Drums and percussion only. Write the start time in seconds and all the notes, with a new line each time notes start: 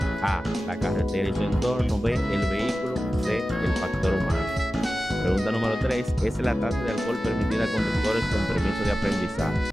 0.01 kick, closed hi-hat, tambourine
0.18 closed hi-hat
0.27 kick, closed hi-hat, tambourine
0.45 snare, closed hi-hat
0.54 snare, closed hi-hat, tambourine
0.72 closed hi-hat
0.82 open hi-hat, tambourine
0.99 kick, closed hi-hat
1.08 closed hi-hat, tambourine
1.25 closed hi-hat
1.35 closed hi-hat
1.52 kick, closed hi-hat
1.62 snare, closed hi-hat, tambourine
1.79 kick, closed hi-hat
1.89 kick, snare, open hi-hat, tambourine
2.06 closed hi-hat
2.15 kick, closed hi-hat, tambourine
2.33 closed hi-hat
2.42 kick, closed hi-hat, tambourine
2.59 snare, closed hi-hat
2.69 snare, closed hi-hat, tambourine
2.86 closed hi-hat
2.96 closed hi-hat, tambourine
3.13 kick, closed hi-hat
3.23 closed hi-hat, tambourine
3.40 closed hi-hat
3.49 closed hi-hat
3.66 kick, closed hi-hat
3.76 snare, closed hi-hat, tambourine
3.93 closed hi-hat
4.03 kick, closed hi-hat, tambourine
4.20 closed hi-hat
4.30 kick, closed hi-hat, tambourine
4.47 closed hi-hat
4.56 kick, closed hi-hat, tambourine
4.74 snare, closed hi-hat
4.83 snare, closed hi-hat, tambourine
5.01 closed hi-hat
5.10 closed hi-hat, tambourine
5.28 kick, closed hi-hat
5.37 closed hi-hat, tambourine
5.54 closed hi-hat
5.64 closed hi-hat
5.81 kick, closed hi-hat
5.91 snare, closed hi-hat, tambourine
6.08 kick, closed hi-hat
6.18 kick, closed hi-hat, tambourine
6.35 closed hi-hat
6.44 kick, closed hi-hat, tambourine
6.62 closed hi-hat
6.71 kick, closed hi-hat, tambourine
6.88 snare, closed hi-hat
6.98 snare, closed hi-hat, tambourine
7.15 closed hi-hat
7.24 closed hi-hat, tambourine
7.41 kick, closed hi-hat
7.51 closed hi-hat, tambourine
7.68 closed hi-hat
7.78 closed hi-hat
7.95 kick, closed hi-hat
8.04 snare, closed hi-hat, tambourine
8.22 closed hi-hat
8.31 kick, closed hi-hat, tambourine
8.48 closed hi-hat
8.58 kick, closed hi-hat, tambourine
8.76 closed hi-hat
8.85 kick, closed hi-hat, tambourine
9.02 snare, closed hi-hat
9.12 snare, closed hi-hat, tambourine
9.29 closed hi-hat
9.39 open hi-hat, tambourine
9.56 kick, closed hi-hat
9.65 closed hi-hat, tambourine